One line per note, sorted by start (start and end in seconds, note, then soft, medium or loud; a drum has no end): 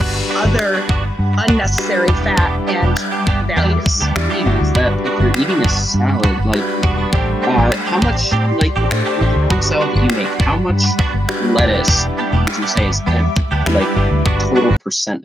0.00 0.19 G1 loud
0.00 0.99 G3 medium
0.00 7.09 G3 medium
0.00 0.16 B3 medium
0.00 0.99 D4 medium
0.00 0.17 D4 medium
0.00 0.99 F#4 medium
0.00 0.17 F#4 medium
0.00 0.99 B4 medium
0.00 2.06 F#5 medium
0.00 2.06 B5 medium
0.00 kick loud
0.00 crash medium
0.29 0.42 B3 medium
0.29 0.43 D4 medium
0.29 0.43 F#4 medium
0.44 0.54 G1 medium
0.44 0.58 B3 soft
0.44 0.58 D4 soft
0.44 0.57 F#4 medium
0.59 finger snap loud
0.74 0.88 B3 soft
0.74 0.87 D4 medium
0.74 0.87 F#4 medium
0.89 1.09 G1 medium
0.89 1.05 B3 medium
0.89 1.03 D4 medium
0.89 1.02 F#4 medium
0.89 kick medium
1.04 muted clean electric guitar stroke soft
1.19 1.38 G2 loud
1.33 muted clean electric guitar stroke medium
1.48 1.65 B3 medium
1.48 1.63 D4 medium
1.48 1.62 F#4 medium
1.48 kick medium
1.63 1.73 G1 medium
1.63 muted clean electric guitar stroke soft
1.78 2.03 G3 medium
1.78 2.03 D4 medium
1.78 2.03 F#4 medium
1.78 2.03 B4 medium
1.78 finger snap loud
1.78 muted clean electric guitar stroke soft
1.93 muted clean electric guitar stroke soft
2.08 2.27 E1 medium
2.08 3.07 G3 medium
2.08 2.22 B3 medium
2.08 3.07 D4 medium
2.08 2.22 D4 medium
2.08 3.07 E4 medium
2.08 2.21 G4 medium
2.08 3.07 B4 loud
2.08 4.72 E5 medium
2.08 4.72 D6 medium
2.08 kick medium
2.22 2.36 B3 medium
2.22 2.36 D4 medium
2.22 2.36 G4 medium
2.37 2.57 E1 loud
2.37 2.54 B3 medium
2.37 2.54 D4 medium
2.37 2.55 G4 medium
2.37 kick loud
2.67 2.80 B3 medium
2.67 2.80 D4 medium
2.67 2.81 G4 medium
2.82 2.92 E1 loud
2.82 2.96 B3 soft
2.82 2.95 D4 medium
2.82 2.95 G4 medium
2.97 finger snap loud
2.97 muted clean electric guitar stroke soft
3.11 3.25 B3 medium
3.11 3.25 D4 medium
3.11 3.25 G4 medium
3.26 3.46 G1 medium
3.26 3.43 B3 medium
3.26 3.41 D4 medium
3.26 3.40 G4 medium
3.26 kick medium
3.41 muted clean electric guitar stroke soft
3.56 3.76 E2 loud
3.56 3.73 B3 medium
3.56 3.71 D4 loud
3.56 3.70 G4 medium
3.71 muted clean electric guitar stroke medium
3.86 muted clean electric guitar stroke soft
3.86 kick medium
4.01 4.11 D2 medium
4.01 4.14 B3 medium
4.01 4.14 D4 medium
4.01 4.14 G4 medium
4.15 4.26 E2 loud
4.15 4.40 G3 medium
4.15 4.41 D4 medium
4.15 4.41 E4 medium
4.15 4.41 D5 medium
4.15 finger snap loud
4.15 muted clean electric guitar stroke soft
4.30 4.44 B3 medium
4.30 4.45 D4 medium
4.30 4.45 G4 medium
4.45 4.55 G1 medium
4.45 4.70 G3 medium
4.45 4.58 B3 medium
4.45 4.70 D4 medium
4.45 4.59 D4 medium
4.45 4.70 E4 medium
4.45 4.70 F#4 medium
4.45 4.59 G4 medium
4.60 4.70 D2 medium
4.60 muted clean electric guitar stroke soft
4.75 4.95 G1 loud
4.75 5.74 G3 medium
4.75 4.92 B3 medium
4.75 5.74 D4 medium
4.75 4.92 D4 medium
4.75 5.75 F#4 medium
4.75 4.92 F#4 medium
4.75 5.75 B4 medium
4.75 7.10 F#5 medium
4.75 7.10 B5 medium
4.75 kick loud
5.04 5.18 B3 medium
5.04 5.18 D4 medium
5.04 5.18 F#4 medium
5.19 5.29 G1 medium
5.19 5.33 B3 soft
5.19 5.33 D4 medium
5.19 5.33 F#4 medium
5.34 finger snap loud
5.49 5.63 B3 soft
5.49 5.63 D4 medium
5.49 5.62 F#4 medium
5.64 5.84 G1 medium
5.64 5.81 B3 medium
5.64 5.79 D4 medium
5.64 5.78 F#4 medium
5.64 kick medium
5.79 muted clean electric guitar stroke medium
5.94 6.13 G2 loud
6.09 muted clean electric guitar stroke soft
6.23 6.40 B3 medium
6.23 6.38 D4 medium
6.23 6.37 F#4 medium
6.23 kick medium
6.38 6.48 G1 medium
6.38 muted clean electric guitar stroke soft
6.53 6.78 G3 medium
6.53 6.78 D4 medium
6.53 6.78 F#4 medium
6.53 6.78 B4 medium
6.53 finger snap loud
6.53 muted clean electric guitar stroke soft
6.68 muted clean electric guitar stroke soft
6.83 7.03 E1 medium
6.83 7.08 G3 medium
6.83 6.98 B3 medium
6.83 7.08 D4 medium
6.83 6.97 D4 medium
6.83 7.08 F#4 medium
6.83 6.96 F#4 loud
6.83 7.08 B4 medium
6.83 kick medium
6.97 7.11 B3 medium
6.97 7.11 D4 medium
6.97 7.11 F#4 medium
7.12 7.32 A1 loud
7.12 8.12 A3 medium
7.12 7.29 C4 medium
7.12 8.12 D4 medium
7.12 7.29 D4 medium
7.12 9.48 G4 medium
7.12 8.12 G4 medium
7.12 7.30 G4 medium
7.12 8.12 C5 medium
7.12 9.48 D5 medium
7.12 9.48 C6 medium
7.12 kick loud
7.42 7.55 C4 medium
7.42 7.56 D4 medium
7.42 7.56 G4 medium
7.57 7.67 A1 loud
7.57 7.71 C4 soft
7.57 7.70 D4 soft
7.57 7.70 G4 medium
7.72 finger snap loud
7.87 8.00 C4 medium
7.87 8.00 D4 medium
7.87 8.00 G4 medium
8.01 8.22 A1 medium
8.01 8.18 C4 medium
8.01 8.16 D4 medium
8.01 8.15 G4 medium
8.01 kick medium
8.16 muted clean electric guitar stroke soft
8.31 8.51 A2 loud
8.31 8.48 C4 medium
8.31 8.46 D4 medium
8.31 8.45 G4 medium
8.46 muted clean electric guitar stroke soft
8.61 muted clean electric guitar stroke soft
8.61 kick medium
8.76 8.86 A1 medium
8.76 8.90 C4 medium
8.76 8.89 D4 medium
8.76 8.89 G4 medium
8.91 9.01 A2 loud
8.91 9.16 A3 medium
8.91 9.16 D4 medium
8.91 9.16 G4 medium
8.91 9.16 C5 medium
8.91 finger snap loud
9.05 9.19 C4 medium
9.05 9.20 D4 medium
9.05 9.20 G4 medium
9.20 9.30 A1 medium
9.20 9.45 A3 medium
9.20 9.34 C4 medium
9.20 9.46 D4 medium
9.20 9.34 D4 medium
9.20 9.46 G4 medium
9.20 9.34 G4 medium
9.20 9.46 C5 medium
9.35 9.45 D2 medium
9.35 muted clean electric guitar stroke soft
9.50 9.70 G1 loud
9.50 10.50 G3 medium
9.50 11.56 G3 medium
9.50 9.67 B3 medium
9.50 10.50 D4 medium
9.50 9.67 D4 medium
9.50 10.50 F#4 medium
9.50 9.68 F#4 loud
9.50 10.50 B4 medium
9.50 11.56 F#5 medium
9.50 11.56 B5 medium
9.50 kick loud
9.80 9.93 B3 medium
9.80 9.93 D4 medium
9.80 9.94 F#4 medium
9.95 10.05 G1 medium
9.95 10.08 B3 medium
9.95 10.08 D4 medium
9.95 10.08 F#4 medium
10.10 finger snap loud
10.10 muted clean electric guitar stroke soft
10.24 10.38 B3 soft
10.24 10.38 D4 medium
10.24 10.38 F#4 medium
10.39 10.59 G1 medium
10.39 10.56 B3 medium
10.39 10.54 D4 medium
10.39 10.53 F#4 medium
10.39 kick medium
10.54 muted clean electric guitar stroke soft
10.69 10.89 G2 loud
10.84 muted clean electric guitar stroke soft
10.99 11.15 B3 medium
10.99 11.13 D4 medium
10.99 11.12 F#4 medium
10.99 kick loud
11.14 11.23 G1 medium
11.14 muted clean electric guitar stroke soft
11.28 11.53 G3 medium
11.28 11.53 D4 medium
11.28 11.53 F#4 medium
11.28 11.54 B4 medium
11.28 finger snap loud
11.28 muted clean electric guitar stroke soft
11.43 muted clean electric guitar stroke soft
11.58 11.78 E1 medium
11.58 12.57 G3 medium
11.58 14.77 G3 medium
11.58 11.73 B3 medium
11.58 12.58 D4 medium
11.58 11.72 D4 medium
11.58 12.58 E4 medium
11.58 11.72 G4 medium
11.58 12.58 B4 loud
11.58 14.23 E5 medium
11.58 14.23 D6 medium
11.58 kick medium
11.73 11.87 B3 medium
11.73 11.86 D4 medium
11.73 11.86 G4 medium
11.88 12.08 E1 loud
11.88 12.04 B3 medium
11.88 12.05 D4 medium
11.88 12.05 G4 medium
11.88 kick loud
12.17 12.31 B3 medium
12.17 12.31 D4 medium
12.17 12.31 G4 medium
12.32 12.42 E1 medium
12.32 12.46 B3 medium
12.32 12.46 D4 medium
12.32 12.45 G4 medium
12.47 finger snap loud
12.62 12.76 B3 soft
12.62 12.75 D4 medium
12.62 12.75 G4 medium
12.77 12.97 G1 medium
12.77 12.94 B3 medium
12.77 12.91 D4 medium
12.77 12.90 G4 medium
12.77 kick medium
12.92 muted clean electric guitar stroke soft
13.06 13.26 E2 loud
13.06 13.23 B3 medium
13.06 13.21 D4 medium
13.06 13.20 G4 medium
13.21 muted clean electric guitar stroke medium
13.36 muted clean electric guitar stroke soft
13.36 kick medium
13.51 13.61 D2 medium
13.51 13.65 B3 medium
13.51 13.65 D4 medium
13.51 13.64 G4 medium
13.66 13.76 E2 loud
13.66 13.91 G3 medium
13.66 13.91 D4 medium
13.66 13.91 E4 medium
13.66 13.91 B4 medium
13.66 finger snap loud
13.81 13.94 B3 medium
13.81 13.95 D4 medium
13.81 13.96 G4 medium
13.96 14.06 G1 medium
13.96 14.21 G3 medium
13.96 14.09 B3 medium
13.96 14.21 D4 medium
13.96 14.09 D4 medium
13.96 14.21 E4 medium
13.96 14.09 G4 medium
13.96 14.21 B4 medium
14.11 14.21 D2 medium
14.11 muted clean electric guitar stroke soft
14.25 14.45 G1 loud
14.25 14.77 G3 medium
14.25 14.42 B3 medium
14.25 14.77 D4 medium
14.25 14.42 D4 medium
14.25 14.77 F#4 medium
14.25 14.43 F#4 medium
14.25 14.77 B4 medium
14.25 14.77 F#5 medium
14.25 14.77 B5 medium
14.25 kick loud
14.55 14.68 B3 medium
14.55 14.69 D4 medium
14.55 14.69 F#4 medium
14.70 14.77 G1 loud
14.70 14.77 B3 medium
14.70 14.77 D4 medium
14.70 14.77 F#4 medium